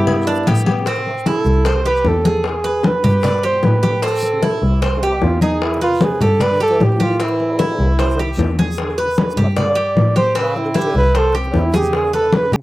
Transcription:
Already playing: double bass G2, nylon-string guitar G3 B3 G4, muted trumpet E4, cuban tres G4
0.07 cowbell, high conga, low conga
0.27 cuban tres D4, high conga
0.46 double bass A2, nylon-string guitar D3 G3 B3 G4, cuban tres G4, cowbell, high conga
0.66 nylon-string guitar G3 B3 G4, cowbell, high conga
0.86 cuban tres C4, high bongo, high conga
1.06 high bongo, high conga
1.26 cuban tres E4, muted trumpet A4, high bongo, high conga
1.45 double bass C2, high bongo
1.65 cuban tres C5, high bongo, high conga
1.85 cuban tres G4, muted trumpet B4, high conga
2.05 double bass E2, muted trumpet A4, high bongo, low bongo, high conga
2.24 cuban tres G#4, high bongo, high conga
2.44 muted trumpet G#4, high bongo, high conga
2.64 cuban tres B4, high bongo, high conga
2.83 muted trumpet B4, high bongo, high conga
3.03 double bass G2, cuban tres G4, high bongo, high conga, low conga
3.23 cuban tres D5, high bongo, high conga, low conga
3.43 cuban tres G4, muted trumpet C5, high conga
3.63 double bass A2, muted trumpet B4, high bongo, low bongo, high conga
3.83 cuban tres G4, high bongo, high conga
4.02 cuban tres C4, muted trumpet A4, high bongo, high conga
4.23 high bongo, high conga
4.43 cuban tres E4, high bongo, high conga
4.62 double bass C2, high bongo
4.82 cuban tres C5, high bongo, high conga
5.02 cuban tres G4, muted trumpet G4, high conga
5.22 double bass E2, muted trumpet F4, high bongo, low bongo, high conga
5.41 muted trumpet D#4, cuban tres G#4, high bongo, high conga
5.62 muted trumpet E4, high bongo, high conga
5.81 muted trumpet F4, cuban tres B4, high bongo, high conga
6.01 muted trumpet G#4, high bongo, high conga
6.21 double bass G2, cuban tres G4, muted trumpet A4, high bongo, high conga, low conga
6.40 muted trumpet B4, cuban tres D5, high bongo, high conga, low conga
6.60 cuban tres G4, muted trumpet A4, high conga
6.79 double bass A2, high bongo, low bongo, high conga
6.83 muted trumpet G4
7.00 muted trumpet F4, cuban tres G4, high bongo, high conga
7.20 cuban tres C4, muted trumpet E4, high bongo, high conga
7.40 high bongo, high conga
7.59 cuban tres E4, high bongo, high conga
7.79 double bass C2, high bongo
7.99 cuban tres C5, high bongo, high conga
8.19 cuban tres G4, high conga
8.37 double bass E2, high bongo, low bongo, high conga
8.59 cuban tres G#4, high bongo, high conga
8.78 high bongo, high conga
8.98 cuban tres B4, high bongo, high conga
9.18 high bongo, high conga
9.37 double bass G2, cuban tres G4, high bongo, high conga, low conga
9.56 cuban tres D5, muted trumpet D5, high bongo, high conga, low conga
9.75 cuban tres G4, high conga
9.96 double bass A2, high bongo, low bongo, high conga
10.16 cuban tres G4, muted trumpet C5, high bongo, high conga
10.35 cuban tres C4, muted trumpet B4, high bongo, high conga
10.56 muted trumpet E4, high bongo, high conga
10.74 cuban tres E4, muted trumpet G4, high bongo, high conga
10.95 double bass C2, muted trumpet B4, high bongo
11.15 muted trumpet A4, cuban tres C5, high bongo, high conga
11.34 muted trumpet C4, cuban tres G4, high conga
11.54 double bass E2, muted trumpet E4, high bongo, low bongo, high conga
11.74 muted trumpet G4, cuban tres G#4, high bongo, high conga
11.93 muted trumpet G#4, high bongo, high conga
12.13 muted trumpet A4, cuban tres B4, high bongo, high conga
12.32 muted trumpet B4, high bongo, high conga
12.52 double bass G2, high conga, low conga

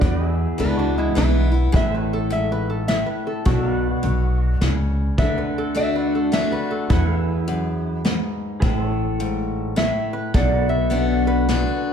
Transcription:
Already playing: resonator guitar played with a steel bar D5
0.01 steel-string acoustic guitar E2, upright bass E2, pedal steel guitar F#4 B4 D5, kick, closed hi-hat
0.26 pedal steel guitar G#4 E5
0.58 upright bass C#2, steel-string acoustic guitar E3 G#3 B3 E4, resonator guitar played with a steel bar D4 B4, closed hi-hat
0.79 resonator guitar played with a steel bar D4 F#4
0.98 resonator guitar played with a steel bar G#3 E4
1.15 upright bass B1, steel-string acoustic guitar E3 G#3 B3 E4, resonator guitar played with a steel bar E4, snare, closed hi-hat
1.52 steel-string acoustic guitar B3 E4
1.72 upright bass A1, steel-string acoustic guitar A2, pedal steel guitar G#4 B4 E5, resonator guitar played with a steel bar E5, kick, closed hi-hat
1.93 pedal steel guitar A4, resonator guitar played with a steel bar B4
1.99 pedal steel guitar C#5
2.13 resonator guitar played with a steel bar A4
2.30 steel-string acoustic guitar G#2, resonator guitar played with a steel bar E5, closed hi-hat
2.52 resonator guitar played with a steel bar B4
2.70 resonator guitar played with a steel bar A4
2.88 steel-string acoustic guitar A2, resonator guitar played with a steel bar E5, snare, closed hi-hat
3.06 resonator guitar played with a steel bar B4
3.27 resonator guitar played with a steel bar A4
3.45 upright bass B1, steel-string acoustic guitar B2, resonator guitar played with a steel bar F#4, pedal steel guitar A4 D5, kick, closed hi-hat
3.50 pedal steel guitar E5
3.73 pedal steel guitar B4 F#5
4.03 upright bass B1, steel-string acoustic guitar B2, closed hi-hat
4.61 upright bass C#2, steel-string acoustic guitar C#3, snare, closed hi-hat
5.18 upright bass D2, steel-string acoustic guitar D3, pedal steel guitar B4 D5 F#5, resonator guitar played with a steel bar E5, kick, closed hi-hat
5.38 resonator guitar played with a steel bar B4
5.43 pedal steel guitar A4
5.58 resonator guitar played with a steel bar A4
5.75 steel-string acoustic guitar D3 A3 D4 F#4, resonator guitar played with a steel bar E5, closed hi-hat
5.96 resonator guitar played with a steel bar B4
6.15 resonator guitar played with a steel bar A4
6.32 steel-string acoustic guitar D3 A3 D4 F#4, resonator guitar played with a steel bar E5, snare, closed hi-hat
6.52 resonator guitar played with a steel bar B4
6.71 resonator guitar played with a steel bar A4
6.90 steel-string acoustic guitar E2, upright bass E2, resonator guitar played with a steel bar E4, pedal steel guitar A4 B4 F#5, kick, closed hi-hat
7.10 pedal steel guitar G#4
7.18 pedal steel guitar E5
7.47 steel-string acoustic guitar F#2, closed hi-hat
8.05 steel-string acoustic guitar G#2, snare, closed hi-hat
8.60 upright bass A1, steel-string acoustic guitar A2, pedal steel guitar G#4 B4 E5, kick, closed hi-hat
8.80 pedal steel guitar A4
8.86 pedal steel guitar C#5
9.19 steel-string acoustic guitar G#2, closed hi-hat
9.76 steel-string acoustic guitar A2, resonator guitar played with a steel bar E5, snare, closed hi-hat
10.13 resonator guitar played with a steel bar B4
10.34 upright bass B1, steel-string acoustic guitar B2, pedal steel guitar A4 D5 F#5, resonator guitar played with a steel bar D5, kick, closed hi-hat
10.60 pedal steel guitar B4
10.69 resonator guitar played with a steel bar E5
10.90 steel-string acoustic guitar D3 B3 D4 F#4, closed hi-hat
11.27 resonator guitar played with a steel bar B4
11.49 steel-string acoustic guitar D3 B3 D4 F#4, snare, closed hi-hat

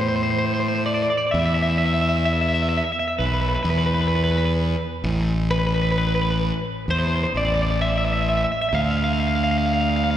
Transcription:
Already playing: fingered electric bass A2
0.01 clean electric guitar C5
0.08 clean electric guitar C5
0.16 clean electric guitar C5
0.23 clean electric guitar C5
0.30 clean electric guitar C5
0.38 clean electric guitar C5
0.46 clean electric guitar C5
0.54 clean electric guitar C5
0.60 clean electric guitar C5
0.68 clean electric guitar C5
0.75 clean electric guitar C5
0.86 clean electric guitar D5
0.94 clean electric guitar D5
1.02 clean electric guitar D5
1.10 clean electric guitar D5
1.17 clean electric guitar D5
1.27 clean electric guitar D5
1.31 fingered electric bass E2, clean electric guitar E5
1.39 clean electric guitar E5
1.45 clean electric guitar E5
1.54 clean electric guitar E5
1.62 clean electric guitar E5
1.70 clean electric guitar E5
1.78 clean electric guitar E5
1.86 clean electric guitar E5
1.94 clean electric guitar E5
2.01 clean electric guitar E5
2.09 clean electric guitar E5
2.17 clean electric guitar E5
2.25 clean electric guitar E5
2.33 clean electric guitar E5
2.41 clean electric guitar E5
2.48 clean electric guitar E5
2.54 clean electric guitar E5
2.62 clean electric guitar E5
2.69 clean electric guitar E5
2.77 clean electric guitar E5
2.84 clean electric guitar E5
2.92 clean electric guitar E5
2.99 clean electric guitar E5
3.08 clean electric guitar E5
3.19 fingered electric bass B1, clean electric guitar B4
3.26 clean electric guitar B4
3.34 clean electric guitar B4
3.41 clean electric guitar B4
3.49 clean electric guitar B4
3.55 clean electric guitar B4
3.63 fingered electric bass E2, clean electric guitar B4
3.70 clean electric guitar B4
3.78 clean electric guitar B4
3.86 clean electric guitar B4
3.94 clean electric guitar B4
4.01 clean electric guitar B4
4.08 clean electric guitar B4
4.16 clean electric guitar B4
4.24 clean electric guitar B4
4.31 clean electric guitar B4
4.38 clean electric guitar B4
4.45 clean electric guitar B4
5.04 fingered electric bass A1
5.51 clean electric guitar B4
5.59 clean electric guitar B4
5.67 clean electric guitar B4
5.75 clean electric guitar B4
5.82 clean electric guitar B4
5.91 clean electric guitar B4
5.98 clean electric guitar B4
6.07 clean electric guitar B4
6.15 clean electric guitar B4
6.22 clean electric guitar B4
6.30 clean electric guitar B4
6.88 fingered electric bass E2, clean electric guitar C5
6.99 clean electric guitar C5
7.08 clean electric guitar C5
7.16 clean electric guitar C5
7.23 clean electric guitar C5
7.34 fingered electric bass A1, clean electric guitar D5
7.45 clean electric guitar D5
7.54 clean electric guitar D5
7.62 clean electric guitar D5
7.71 clean electric guitar D5
7.82 clean electric guitar E5
7.89 clean electric guitar E5
7.98 clean electric guitar E5
8.05 clean electric guitar E5
8.13 clean electric guitar E5
8.22 clean electric guitar E5
8.29 clean electric guitar E5
8.37 clean electric guitar E5
8.44 clean electric guitar E5
8.52 clean electric guitar E5
8.62 clean electric guitar E5
8.69 fingered electric bass D2, clean electric guitar E5
8.75 clean electric guitar F5
8.82 clean electric guitar F5
8.91 clean electric guitar F5
8.97 clean electric guitar F5
9.04 clean electric guitar F5
9.13 clean electric guitar F5
9.20 clean electric guitar F5
9.27 clean electric guitar F5
9.35 clean electric guitar F5
9.44 clean electric guitar F5
9.51 clean electric guitar F5
9.58 clean electric guitar F5
9.66 clean electric guitar F5
9.74 clean electric guitar F5
9.81 clean electric guitar F5
9.89 clean electric guitar F5
9.96 clean electric guitar F5
10.04 clean electric guitar F5
10.11 clean electric guitar F5

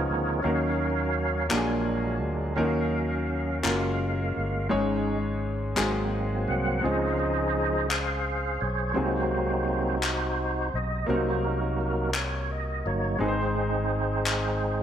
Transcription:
Already playing: grand piano C#3 B3 C#4 D#4 F4 A#4, tonewheel organ F3 B3 D#4 F4 G#4 A#4 C#5
0.10 fingered electric bass D2
0.42 fingered electric bass D#2, grand piano D#3 A#3 C#4 D#4 F#4 A#4, tonewheel organ F#3 C#4 A#4 C#5 F5
1.49 fingered electric bass A#1, grand piano A#2 A#3 D4 F4 F#4 G4, tonewheel organ F#3 G#3 D4, clap
1.57 grand piano G#4
2.23 fingered electric bass D2
2.54 grand piano D#3 A#3 C#4 D#4 F4 A#4, tonewheel organ F#3 C#4 F5
2.59 fingered electric bass D#2
2.63 grand piano F#4
3.63 fingered electric bass F#1, tonewheel organ G#3 A#3 F5, grand piano A#3 C#4 F4 F#4 A#4, clap
4.37 fingered electric bass G1
4.69 fingered electric bass G#1, grand piano G#2 G#3 C#4 D#4 G#4 C#5, tonewheel organ G#3 C#4 D#4
5.76 fingered electric bass G#1, grand piano G#2 G#3 C4 D#4 F#4 G#4, tonewheel organ F#3 A#3 C4, clap
6.48 fingered electric bass C2, tonewheel organ F#5
6.81 fingered electric bass C#2, grand piano C#3 G#3 C4 C#4 F4 G#4
6.85 tonewheel organ F3 G#3 D#4 G#4 C5 D#5
7.12 tonewheel organ F5
7.18 tonewheel organ G#4 C5 D#5
7.89 tonewheel organ G#4 C5 F5, clap
8.61 fingered electric bass B1, tonewheel organ C#5
8.94 fingered electric bass C2, grand piano C3 G#3 C4 D#4 F#4 G#4, tonewheel organ F#3 A#3 C4 D#4 F#4 C5
10.03 clap
10.74 fingered electric bass B1, tonewheel organ D#5
11.06 fingered electric bass C2, grand piano C3 A#3 C4 C#4 F#4 A#4, tonewheel organ F#3 A#3 D#4 F#4 C5
11.15 grand piano D#4
11.44 tonewheel organ A#4
11.81 tonewheel organ A#4
12.14 tonewheel organ C#5, clap
12.52 tonewheel organ D#5
12.85 fingered electric bass G1, tonewheel organ F#3 A#3 D#4 C#5
13.18 fingered electric bass G#1, grand piano G#2 G#3 C4 D#4 G#4, tonewheel organ G#3 C4 D#4 G#4
13.23 grand piano B4, tonewheel organ C5
13.28 grand piano C5
14.26 clap

